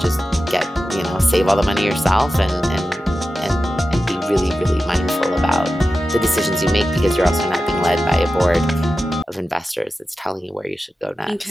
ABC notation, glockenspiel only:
X:1
M:4/4
L:1/16
Q:1/4=104
K:Ebdor
V:1 name="Glockenspiel"
e' z2 e' z3 e' z2 e' z3 e' z | z e' z3 e' z2 e' z3 e' z2 e' | z3 e' z2 e' z3 e' z2 e' z2 | z e' z2 e' z3 e' z2 e' z3 e' |]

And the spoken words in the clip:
just get you know save all the money yourself and and and and be really really mindful about the decisions you make because you're also not being led by a board of investors that's telling you where you should go next.